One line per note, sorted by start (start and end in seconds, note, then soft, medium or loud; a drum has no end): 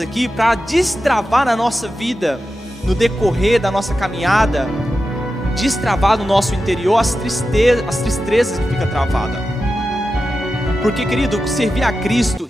0.00 0.16 C#2 medium
0.00 2.54 E3 medium
0.00 2.54 D#4 medium
0.00 0.21 E4 soft
0.00 0.21 D#5 soft
0.00 0.20 G#5 soft
0.21 0.68 C#2 medium
0.21 0.69 C#2 medium
0.21 0.48 E4 soft
0.21 0.48 D#5 soft
0.21 0.46 G#5 soft
0.47 0.74 E4 soft
0.47 0.74 D#5 soft
0.47 0.73 G#5 medium
0.47 taiko soft
0.74 1.20 C#2 medium
0.74 1.21 C#2 medium
0.74 0.99 E4 soft
0.74 1.00 D#5 soft
0.74 1.00 G#5 soft
1.00 1.26 E4 soft
1.00 1.25 D#5 soft
1.00 1.26 G#5 soft
1.26 1.73 C#2 soft
1.26 1.53 E4 soft
1.26 1.52 D#5 soft
1.26 1.52 G#5 soft
1.26 cymbal swell soft
1.53 1.79 E4 soft
1.53 1.76 D#5 soft
1.53 1.77 G#5 soft
1.77 2.25 C#2 soft
1.77 2.04 E4 soft
1.77 2.04 D#5 soft
1.77 2.04 G#5 soft
2.05 2.30 E4 soft
2.05 2.29 D#5 soft
2.05 2.30 G#5 soft
2.30 2.77 C#2 soft
2.30 2.57 E4 soft
2.30 2.56 D#5 soft
2.30 2.55 G#5 soft
2.56 2.83 E4 soft
2.56 2.83 D#5 soft
2.56 2.82 G#5 soft
2.82 2.89 B1 medium
2.82 5.93 F#2 medium
2.82 3.84 B2 medium
2.82 3.58 B2 medium
2.82 5.93 F#3 medium
2.82 5.93 B3 medium
2.82 2.90 D4 medium
2.82 9.06 F#4 medium
2.82 5.93 F#4 medium
2.82 3.83 B4 medium
2.82 3.84 B4 medium
2.82 3.89 B4 medium
2.82 5.93 B4 medium
2.82 2.90 B4 medium
2.82 9.06 F#5 medium
2.82 taiko medium
2.82 impact medium
2.97 3.02 B1 soft
2.97 3.02 D4 soft
2.97 3.02 B4 soft
3.09 3.15 B1 soft
3.09 3.14 D4 soft
3.09 3.14 B4 soft
3.22 3.28 B1 soft
3.22 3.27 D4 medium
3.22 3.27 B4 soft
3.22 taiko mid soft
3.35 3.42 B1 medium
3.35 3.40 D4 medium
3.35 3.40 B4 medium
3.35 taiko medium
3.49 3.55 B1 soft
3.49 3.54 D4 soft
3.49 3.54 B4 soft
3.62 3.68 B1 soft
3.62 3.67 D4 medium
3.62 3.67 B4 medium
3.87 3.93 B1 medium
3.87 4.40 C#3 medium
3.87 3.92 D4 medium
3.87 3.93 B4 medium
3.87 4.40 C#5 medium
3.87 4.39 C#5 medium
3.87 4.40 C#5 medium
3.87 taiko medium
4.00 4.06 B1 soft
4.00 4.05 D4 medium
4.00 4.06 B4 medium
4.14 4.19 B1 soft
4.14 4.19 D4 medium
4.14 4.19 B4 medium
4.26 4.32 B1 medium
4.26 4.32 D4 medium
4.26 4.32 B4 medium
4.26 taiko mid soft
4.39 4.45 B1 medium
4.39 4.92 D3 medium
4.39 4.45 D4 medium
4.39 4.45 B4 medium
4.39 4.91 D5 medium
4.39 4.92 D5 medium
4.39 taiko medium
4.52 4.58 B1 soft
4.52 4.58 D4 soft
4.52 4.58 B4 medium
4.65 4.71 B1 medium
4.65 4.71 D4 soft
4.65 4.71 B4 soft
4.78 4.84 B1 soft
4.78 4.84 D4 soft
4.78 4.84 B4 soft
4.78 taiko mid medium
4.90 4.97 B1 medium
4.90 5.45 B2 medium
4.90 4.97 D4 medium
4.90 5.43 B4 medium
4.90 4.97 B4 medium
4.90 5.43 B4 medium
4.90 5.45 B4 medium
4.90 taiko medium
5.04 5.11 B1 medium
5.04 5.10 D4 medium
5.04 5.10 B4 soft
5.17 5.24 B1 soft
5.17 5.23 D4 soft
5.17 5.23 B4 medium
5.43 5.50 B1 medium
5.43 5.97 F#3 medium
5.43 5.49 D4 medium
5.43 5.49 B4 medium
5.43 5.95 F#5 medium
5.43 5.98 F#5 loud
5.43 5.97 F#5 medium
5.43 taiko medium
5.56 5.63 B1 medium
5.56 5.62 D4 medium
5.56 5.62 B4 medium
5.70 5.77 B1 medium
5.70 5.75 D4 medium
5.70 5.75 B4 medium
5.83 5.89 B1 medium
5.83 5.89 D4 medium
5.83 5.89 B4 medium
5.83 taiko mid soft
5.95 6.02 F#1 medium
5.95 8.93 F#2 medium
5.95 6.99 A2 medium
5.95 8.93 F#3 medium
5.95 6.01 C#4 medium
5.95 9.10 C#4 medium
5.95 9.06 C#4 medium
5.95 6.98 A4 medium
5.95 6.01 A4 medium
5.95 7.02 A4 medium
5.95 9.06 A4 medium
5.95 6.99 A4 medium
5.95 9.10 G#5 medium
5.95 taiko medium
6.08 6.15 F#1 medium
6.08 6.14 C#4 medium
6.08 6.14 A4 medium
6.22 6.28 F#1 medium
6.22 6.27 C#4 soft
6.22 6.28 A4 soft
6.35 6.41 F#1 medium
6.35 6.41 C#4 soft
6.35 6.41 A4 soft
6.35 taiko mid soft
6.48 6.54 F#1 medium
6.48 6.54 C#4 medium
6.48 6.53 A4 medium
6.48 taiko medium
6.60 6.67 F#1 medium
6.60 6.66 C#4 medium
6.60 6.66 A4 medium
6.73 6.81 F#1 medium
6.73 6.79 C#4 medium
6.73 6.79 A4 medium
6.99 7.06 F#1 medium
6.99 7.53 B2 medium
6.99 7.05 C#4 medium
6.99 7.05 A4 medium
6.99 7.53 B4 medium
6.99 7.52 B4 medium
6.99 7.53 B4 medium
6.99 taiko medium
7.14 7.19 F#1 soft
7.14 7.19 C#4 medium
7.14 7.19 A4 medium
7.26 7.32 F#1 medium
7.26 7.31 C#4 medium
7.26 7.31 A4 medium
7.39 7.45 F#1 medium
7.39 7.45 C#4 medium
7.39 7.45 A4 medium
7.39 taiko mid soft
7.52 7.58 F#1 medium
7.52 8.04 C#3 medium
7.52 7.57 C#4 medium
7.52 7.57 A4 medium
7.52 8.05 C#5 medium
7.52 8.06 C#5 medium
7.52 8.05 C#5 medium
7.52 taiko medium
7.66 7.72 F#1 medium
7.66 7.72 C#4 medium
7.66 7.71 A4 medium
7.78 7.84 F#1 medium
7.78 7.84 C#4 medium
7.78 7.84 A4 medium
7.92 7.97 F#1 medium
7.92 7.97 C#4 medium
7.92 7.97 A4 medium
7.92 taiko mid medium
8.04 8.09 F#1 medium
8.04 8.56 A2 medium
8.04 8.10 C#4 medium
8.04 8.59 A4 loud
8.04 8.11 A4 medium
8.04 8.57 A4 medium
8.04 taiko medium
8.17 8.23 F#1 medium
8.17 8.24 C#4 medium
8.17 8.24 A4 medium
8.31 8.37 F#1 medium
8.31 8.36 C#4 medium
8.31 8.37 A4 medium
8.57 8.62 F#1 medium
8.57 9.08 F#3 medium
8.57 8.62 C#4 medium
8.57 8.62 A4 medium
8.57 9.09 F#5 loud
8.57 9.08 F#5 medium
8.57 9.09 F#5 medium
8.57 taiko medium
8.70 8.76 F#1 medium
8.70 8.76 C#4 medium
8.70 8.76 A4 medium
8.70 taiko mid medium
8.83 8.89 F#1 medium
8.83 8.88 C#4 medium
8.83 8.88 A4 medium
8.83 taiko low-mid loud
8.95 9.02 F#1 medium
8.95 9.00 C#4 medium
8.95 9.01 A4 medium
8.95 taiko low medium
9.08 9.15 B1 medium
9.08 12.19 F#2 medium
9.08 9.84 B2 medium
9.08 9.60 F#3 medium
9.08 12.19 F#3 medium
9.08 9.14 D4 medium
9.08 12.06 D4 medium
9.08 12.23 D4 medium
9.08 9.14 F#4 loud
9.08 12.06 F#4 medium
9.08 12.37 F#4 medium
9.08 12.23 B4 medium
9.08 9.43 F#5 medium
9.08 9.61 F#5 medium
9.08 12.19 F#5 medium
9.08 taiko medium
9.22 9.28 B1 medium
9.22 9.27 D4 medium
9.22 9.27 F#4 medium
9.35 9.40 B1 medium
9.35 9.41 D4 medium
9.35 9.41 F#4 medium
9.48 9.54 B1 medium
9.48 9.54 D4 medium
9.48 9.54 F#4 medium
9.48 taiko mid medium
9.61 9.67 B1 medium
9.61 10.14 G#3 medium
9.61 9.68 D4 medium
9.61 9.68 F#4 medium
9.61 10.10 G#5 loud
9.61 10.13 G#5 medium
9.61 10.14 G#5 medium
9.61 taiko medium
9.74 9.80 B1 medium
9.74 9.81 D4 medium
9.74 9.81 F#4 medium
9.88 9.93 B1 medium
9.88 9.94 D4 medium
9.88 9.94 F#4 medium
10.14 10.19 B1 medium
10.14 10.65 F#3 medium
10.14 10.20 D4 medium
10.14 10.20 F#4 medium
10.14 10.66 F#5 medium
10.14 10.68 F#5 loud
10.14 10.67 F#5 medium
10.14 taiko medium
10.28 10.33 B1 soft
10.28 10.33 D4 medium
10.28 10.33 F#4 medium
10.41 10.46 B1 medium
10.41 10.47 D4 medium
10.41 10.47 F#4 medium
10.53 10.59 B1 medium
10.53 10.59 D4 medium
10.53 10.59 F#4 medium
10.53 taiko mid soft
10.66 10.72 B1 medium
10.66 11.18 E3 medium
10.66 10.72 D4 medium
10.66 10.72 F#4 medium
10.66 11.17 E5 medium
10.66 11.18 E5 loud
10.66 11.19 E5 medium
10.66 taiko loud
10.80 10.85 B1 medium
10.80 10.85 D4 medium
10.80 10.85 F#4 medium
10.93 10.98 B1 medium
10.93 10.98 D4 medium
10.93 10.98 F#4 medium
11.06 11.12 B1 medium
11.06 11.11 D4 soft
11.06 11.11 F#4 medium
11.06 taiko mid medium
11.18 11.24 B1 medium
11.18 11.71 D3 medium
11.18 11.23 D4 medium
11.18 11.24 F#4 medium
11.18 11.72 D5 loud
11.18 11.70 D5 medium
11.18 11.71 D5 medium
11.18 taiko medium
11.31 11.37 B1 medium
11.31 11.36 D4 medium
11.31 11.36 F#4 medium
11.44 11.50 B1 medium
11.44 11.49 D4 medium
11.44 11.49 F#4 medium
11.70 11.76 B1 medium
11.70 12.21 F#3 medium
11.70 11.75 D4 medium
11.70 11.76 F#4 medium
11.70 12.22 F#5 loud
11.70 12.22 F#5 medium
11.70 taiko medium
11.83 11.89 B1 soft
11.83 11.88 D4 medium
11.83 11.88 F#4 medium
11.96 12.02 B1 medium
11.96 12.01 D4 medium
11.96 12.02 F#4 medium
12.09 12.15 B1 medium
12.09 12.14 D4 medium
12.09 12.15 F#4 medium
12.09 taiko mid soft
12.21 12.28 F#1 medium
12.21 12.29 F#2 soft
12.21 12.37 F#2 medium
12.21 12.37 F#3 medium
12.21 12.28 A3 medium
12.21 12.37 A3 medium
12.21 12.37 C#4 medium
12.21 12.37 A4 medium
12.21 12.28 A4 medium
12.21 12.37 A4 medium
12.21 12.37 F#5 medium
12.21 12.37 G#5 medium
12.21 taiko medium